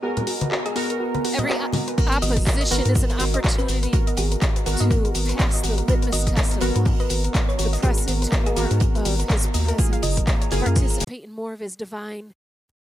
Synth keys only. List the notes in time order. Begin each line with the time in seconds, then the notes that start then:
0.02 B3 F#4 A#4
0.75 B3 F#4 A#4
1.98 B3 F#4 A#4
2.71 B3 F#4 A#4
3.93 B3 F#4 A#4
4.66 B3 F#4 A#4
5.88 B3 F#4 A#4
6.61 B3 F#4 A#4
7.83 B3 F#4 A#4
8.56 B3 F#4 A#4
9.78 A#3 F4 G#4
10.51 A#3 F4 G#4